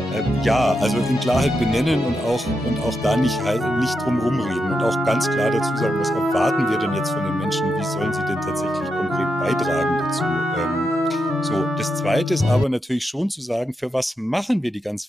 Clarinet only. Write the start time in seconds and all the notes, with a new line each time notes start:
3.60 F#4
4.69 C#4
5.79 E4
6.87 D4
7.98 F#4
9.10 C#4
10.18 E4
11.29 D4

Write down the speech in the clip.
Ähm, ja, also in Klarheit benennen und auch und auch da nicht nicht drum rumreden und auch ganz klar dazu sagen, was erwarten wir denn jetzt von den Menschen? Wie sollen sie denn tatsächlich konkret beitragen dazu? Ähm, so, das Zweite ist aber natürlich schon zu sagen, für was machen wir die ganzen